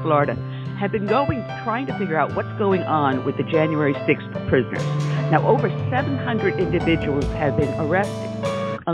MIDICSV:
0, 0, Header, 1, 5, 480
1, 0, Start_track
1, 0, Tempo, 819672
1, 1349, Time_signature, 6, 3, 24, 8
1, 5143, End_track
2, 0, Start_track
2, 0, Title_t, "Grand piano"
2, 0, Program_c, 0, 0
2, 0, Note_on_c, 0, 72, 60
2, 633, Note_on_c, 0, 76, 87
2, 873, Note_on_c, 0, 79, 77
2, 878, Note_off_c, 0, 76, 0
2, 1080, Note_off_c, 0, 72, 0
2, 1111, Note_on_c, 0, 78, 79
2, 1118, Note_off_c, 0, 79, 0
2, 1591, Note_on_c, 0, 76, 73
2, 1604, Note_off_c, 0, 78, 0
2, 1827, Note_on_c, 0, 74, 60
2, 1837, Note_off_c, 0, 76, 0
2, 2071, Note_on_c, 0, 72, 78
2, 2075, Note_off_c, 0, 74, 0
2, 2293, Note_off_c, 0, 72, 0
2, 2310, Note_on_c, 0, 76, 71
2, 2364, Note_off_c, 0, 76, 0
2, 2547, Note_on_c, 0, 74, 65
2, 2787, Note_on_c, 0, 72, 62
2, 2796, Note_off_c, 0, 74, 0
2, 3029, Note_on_c, 0, 76, 67
2, 3035, Note_off_c, 0, 72, 0
2, 3083, Note_off_c, 0, 76, 0
2, 3268, Note_on_c, 0, 74, 67
2, 3491, Note_off_c, 0, 74, 0
2, 3500, Note_on_c, 0, 74, 81
2, 3740, Note_on_c, 0, 79, 74
2, 3752, Note_off_c, 0, 74, 0
2, 3967, Note_off_c, 0, 79, 0
2, 3983, Note_on_c, 0, 78, 94
2, 4462, Note_on_c, 0, 76, 65
2, 4480, Note_off_c, 0, 78, 0
2, 4703, Note_on_c, 0, 74, 62
2, 4712, Note_off_c, 0, 76, 0
2, 4937, Note_on_c, 0, 73, 88
2, 4953, Note_off_c, 0, 74, 0
2, 5143, Note_off_c, 0, 73, 0
2, 5143, End_track
3, 0, Start_track
3, 0, Title_t, "Steel-string acoustic guitar"
3, 0, Program_c, 1, 25
3, 0, Note_on_c, 1, 48, 62
3, 0, Note_on_c, 1, 55, 40
3, 0, Note_on_c, 1, 62, 44
3, 0, Note_on_c, 1, 67, 42
3, 130, Note_off_c, 1, 62, 0
3, 137, Note_on_c, 1, 62, 46
3, 380, Note_off_c, 1, 55, 0
3, 382, Note_on_c, 1, 55, 44
3, 622, Note_off_c, 1, 67, 0
3, 624, Note_on_c, 1, 67, 40
3, 863, Note_off_c, 1, 62, 0
3, 870, Note_on_c, 1, 62, 44
3, 1102, Note_off_c, 1, 55, 0
3, 1104, Note_on_c, 1, 55, 46
3, 1340, Note_off_c, 1, 48, 0
3, 1343, Note_on_c, 1, 45, 60
3, 1346, Note_off_c, 1, 67, 0
3, 1349, Note_on_c, 1, 67, 47
3, 1398, Note_off_c, 1, 62, 0
3, 1584, Note_on_c, 1, 60, 43
3, 1821, Note_off_c, 1, 67, 0
3, 1828, Note_on_c, 1, 67, 50
3, 2065, Note_off_c, 1, 55, 0
3, 2067, Note_on_c, 1, 55, 43
3, 2304, Note_off_c, 1, 60, 0
3, 2306, Note_on_c, 1, 60, 46
3, 2538, Note_off_c, 1, 55, 0
3, 2545, Note_on_c, 1, 55, 42
3, 2783, Note_on_c, 1, 50, 62
3, 2786, Note_off_c, 1, 67, 0
3, 2787, Note_off_c, 1, 45, 0
3, 2788, Note_on_c, 1, 66, 47
3, 2835, Note_off_c, 1, 55, 0
3, 3022, Note_off_c, 1, 60, 0
3, 3024, Note_on_c, 1, 60, 49
3, 3268, Note_off_c, 1, 66, 0
3, 3509, Note_on_c, 1, 57, 45
3, 3742, Note_off_c, 1, 60, 0
3, 3749, Note_on_c, 1, 60, 44
3, 3985, Note_off_c, 1, 57, 0
3, 3987, Note_on_c, 1, 57, 45
3, 4224, Note_on_c, 1, 45, 63
3, 4226, Note_off_c, 1, 50, 0
3, 4227, Note_on_c, 1, 64, 53
3, 4277, Note_off_c, 1, 60, 0
3, 4696, Note_off_c, 1, 64, 0
3, 4703, Note_on_c, 1, 64, 53
3, 4943, Note_off_c, 1, 57, 0
3, 4946, Note_on_c, 1, 55, 47
3, 5143, Note_off_c, 1, 45, 0
3, 5143, Note_off_c, 1, 55, 0
3, 5143, Note_off_c, 1, 64, 0
3, 5143, End_track
4, 0, Start_track
4, 0, Title_t, "Analog synth pad"
4, 0, Program_c, 2, 89
4, 1347, Note_on_c, 2, 55, 65
4, 1349, Note_on_c, 2, 64, 64
4, 1352, Note_on_c, 2, 48, 77
4, 1353, Note_on_c, 2, 69, 83
4, 2774, Note_off_c, 2, 55, 0
4, 2775, Note_off_c, 2, 64, 0
4, 2777, Note_off_c, 2, 48, 0
4, 2795, Note_on_c, 2, 48, 79
4, 2796, Note_on_c, 2, 62, 68
4, 2799, Note_on_c, 2, 54, 69
4, 4217, Note_off_c, 2, 48, 0
4, 4218, Note_off_c, 2, 62, 0
4, 4219, Note_off_c, 2, 54, 0
4, 4233, Note_on_c, 2, 49, 70
4, 4233, Note_on_c, 2, 64, 74
4, 4236, Note_on_c, 2, 55, 66
4, 5143, Note_off_c, 2, 49, 0
4, 5143, Note_off_c, 2, 55, 0
4, 5143, Note_off_c, 2, 64, 0
4, 5143, Note_off_c, 2, 69, 0
4, 5143, End_track
5, 0, Start_track
5, 0, Title_t, "Drums"
5, 2799, Note_on_c, 9, 38, 38
5, 2857, Note_off_c, 9, 38, 0
5, 2921, Note_on_c, 9, 38, 39
5, 2980, Note_off_c, 9, 38, 0
5, 3152, Note_on_c, 9, 48, 44
5, 3211, Note_off_c, 9, 48, 0
5, 3272, Note_on_c, 9, 48, 61
5, 3331, Note_off_c, 9, 48, 0
5, 3391, Note_on_c, 9, 47, 51
5, 3449, Note_off_c, 9, 47, 0
5, 3511, Note_on_c, 9, 47, 58
5, 3569, Note_off_c, 9, 47, 0
5, 3871, Note_on_c, 9, 43, 62
5, 3929, Note_off_c, 9, 43, 0
5, 3989, Note_on_c, 9, 43, 81
5, 4048, Note_off_c, 9, 43, 0
5, 4108, Note_on_c, 9, 43, 67
5, 4167, Note_off_c, 9, 43, 0
5, 4227, Note_on_c, 9, 36, 76
5, 4229, Note_on_c, 9, 42, 62
5, 4286, Note_off_c, 9, 36, 0
5, 4287, Note_off_c, 9, 42, 0
5, 4464, Note_on_c, 9, 42, 38
5, 4522, Note_off_c, 9, 42, 0
5, 4706, Note_on_c, 9, 42, 64
5, 4764, Note_off_c, 9, 42, 0
5, 4947, Note_on_c, 9, 42, 74
5, 4954, Note_on_c, 9, 37, 94
5, 5006, Note_off_c, 9, 42, 0
5, 5013, Note_off_c, 9, 37, 0
5, 5143, End_track
0, 0, End_of_file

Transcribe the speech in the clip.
Florida, have been going, trying to figure out what's going on with the January 6th prisoners. Now, over 700 individuals have been arrested, a